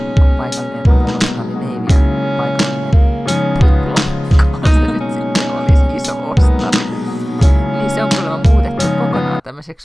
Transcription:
Already playing: B2 F#3 G#3 A#3 C#4 D#4
0.17 kick
0.52 closed hi-hat
0.84 A#2 F#3 G#3 B3 A#4, kick
0.88 B2 D#4
1.07 snare
1.21 snare, clap, closed hi-hat
1.40 B3 G#4
1.56 A#3 F#4
1.75 F#3 D#4
1.87 C#3 F#3 G#3 A#3 C#4, kick, closed hi-hat
1.91 E4
2.59 snare, clap, closed hi-hat
2.93 A#3, kick
3.26 C#3 F3 G#3 B3 C#4, closed hi-hat
3.30 D#4
3.59 C#3 F3 G#3 B3, kick
3.63 F4
3.96 snare, clap, closed hi-hat
4.31 kick, snare
4.62 B2 F#3 G#3 A#3 D#4, kick
4.66 D#4, closed hi-hat
5.00 C#4
5.35 snare, clap, closed hi-hat
5.69 kick
6.05 closed hi-hat
6.36 A#2 F#3 G#3 B3 A#4, kick
6.40 B2 D#4
6.59 snare
6.72 snare, clap, closed hi-hat
6.92 B3 G#4
7.07 A#3 F#4
7.27 F#3 D#4
7.39 C#3 F#3 G#3 A#3 C#4, kick, closed hi-hat
7.43 E4
8.11 snare, clap, closed hi-hat
8.44 A#3, kick, closed hi-hat
8.77 C#3 F3 G#3 B3 C#4, closed hi-hat
8.82 D#4
9.11 C#3 F3 G#3 B3
9.15 F4

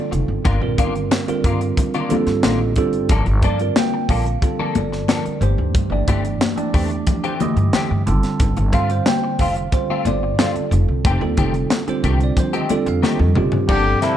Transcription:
Already playing: D3 G3 C4 F4 A4
0.11 F1, muted clean electric guitar stroke, closed hi-hat, muted conga
0.28 G1
0.45 G1 D#3 A#3 D4 F4, kick, closed hi-hat, muted conga
0.61 A#1 D3 G3 C4 F4 A#4, muted clean electric guitar stroke
0.78 G1 D#3 A#3 D4 F4, kick, closed hi-hat, muted conga
0.95 muted clean electric guitar stroke, closed hi-hat
1.11 snare, closed hi-hat, high conga
1.27 D3 G3 C4 F4 A#4, muted upright bass stroke, muted clean electric guitar stroke, closed hi-hat
1.44 G2 D#3 A#3 D4 F4, kick, closed hi-hat
1.61 muted clean electric guitar stroke, closed hi-hat
1.77 muted clean electric guitar stroke, kick, closed hi-hat, muted conga, low conga
1.94 D#3 A#3 D4 F4, closed hi-hat
2.09 D3 G3 C4 F4 A4, muted upright bass stroke, closed hi-hat, high conga, low conga
2.27 G2, muted clean electric guitar stroke, snare, closed hi-hat
2.43 A1 D#3 A#3 D4 F4 D#5, snare, closed hi-hat, high conga
2.61 muted clean electric guitar stroke
2.76 G1 D3 G3 C4 F4 A4 G5, muted clean electric guitar stroke, kick, closed hi-hat, muted conga
2.93 closed hi-hat
3.09 G1 F3 A#3 D4 A4, kick, closed hi-hat, muted conga
3.26 G1, muted clean electric guitar stroke, closed hi-hat
3.42 G2 F3 A#3 D4 A4 D5, kick, closed hi-hat, muted conga
3.59 D3 G3 C4 F4 A#4, muted clean electric guitar stroke, closed hi-hat
3.76 G5, snare, closed hi-hat, high conga
3.94 muted clean electric guitar stroke
4.09 A#1 F3 A#3 D4 A4 F5, kick, open hi-hat
4.26 muted clean electric guitar stroke, closed hi-hat
4.41 D3 G3 C4 F4 A4, muted clean electric guitar stroke, kick, closed hi-hat, muted conga
4.59 F3 A#3 D4 A4, muted upright bass stroke
4.75 G1 D5, closed hi-hat, high conga
4.92 muted clean electric guitar stroke, snare
5.08 D3 F3 G3 A#3 C4 D4 F4 A4 A#4, snare, closed hi-hat, high conga
5.25 muted upright bass stroke, muted clean electric guitar stroke, closed hi-hat
5.40 G1 E3 A3 D4 G4 C5, muted clean electric guitar stroke, closed hi-hat, muted conga
5.58 D2
5.74 G2, kick, closed hi-hat, muted conga
5.90 G1 E3 A3 D4 G4 D5, muted clean electric guitar stroke
6.08 G1 E3 A3 C4 G4, kick, closed hi-hat, muted conga
6.25 muted clean electric guitar stroke, closed hi-hat
6.41 snare, closed hi-hat, high conga
6.56 E3 A3 D4 G4 D5, muted upright bass stroke, muted clean electric guitar stroke, closed hi-hat
6.74 E2 E3 A3 C4 G4, kick, open hi-hat
6.91 muted clean electric guitar stroke, closed hi-hat
7.07 muted clean electric guitar stroke, kick, closed hi-hat, muted conga, low conga
7.24 E3 A3 C4 G4, closed hi-hat
7.40 D3 E3 A3 G4 D#5, muted upright bass stroke, closed hi-hat, high conga, low conga
7.56 G2, muted clean electric guitar stroke, closed hi-hat
7.73 E3 A3 C4 G4, muted upright bass stroke, snare, closed hi-hat, high conga
7.91 G2, muted clean electric guitar stroke
8.06 G1 D3 G3 C4 F4 A4, muted clean electric guitar stroke, closed hi-hat, muted conga
8.23 snare, closed hi-hat
8.40 G1, kick, closed hi-hat, muted conga
8.57 G1, muted clean electric guitar stroke, closed hi-hat
8.73 G2 A3 C4 F4 F5, kick, closed hi-hat, muted conga
8.89 D3 G3 C4 F4 C5, muted clean electric guitar stroke, closed hi-hat
9.06 G5, snare, closed hi-hat, high conga
9.24 muted clean electric guitar stroke
9.39 F1 A3 C4 F4 F5, kick, open hi-hat
9.56 muted clean electric guitar stroke, closed hi-hat
9.72 D3 G3 C4 F4 C5, muted clean electric guitar stroke, kick, closed hi-hat, muted conga
9.89 A3 C4 F4, muted upright bass stroke
10.05 G1 D5, closed hi-hat, high conga
10.23 muted clean electric guitar stroke
10.38 D3 G3 A3 C4 F4 A4, snare, closed hi-hat, high conga
10.55 muted upright bass stroke, muted clean electric guitar stroke, closed hi-hat
10.71 F1, muted clean electric guitar stroke, closed hi-hat
10.88 C2
11.05 F1 D#3 A3 C4 G4, kick, closed hi-hat, muted conga
11.20 D#2 D3 G3 C4 F4 A4, muted clean electric guitar stroke
11.37 F1 D#3 A3 C4 G4, kick, closed hi-hat, muted conga
11.54 muted clean electric guitar stroke, closed hi-hat
11.70 snare, closed hi-hat, high conga
11.87 D3 G3 C4 F4 C5, muted clean electric guitar stroke, muted upright bass stroke, closed hi-hat
12.04 C2 D#3 A3 C4 G4, kick, closed hi-hat
12.20 D5, muted clean electric guitar stroke, closed hi-hat
12.37 C5, muted clean electric guitar stroke, kick, closed hi-hat, muted conga, low conga
12.53 D#3 A3 C4 G4 D#5, closed hi-hat
12.69 D3 G3 C4 F4 A4 D5, muted upright bass stroke, closed hi-hat, high conga
12.86 F2 F5, muted clean electric guitar stroke, closed hi-hat
13.03 D#3 A3 C4 G4 D#5, muted upright bass stroke, snare, high conga
13.19 F2, muted clean electric guitar stroke, high tom
13.35 F#1 D3 G3 C4 F4 G4, muted clean electric guitar stroke, mid tom, muted conga
13.52 floor tom
13.68 G1 D3 F3 G3 A#3 C4 D4 G4 A4, kick, crash
13.85 muted clean electric guitar stroke
14.01 C3 F3 A#3 D4 E4 A4, muted upright bass stroke, snare, closed hi-hat

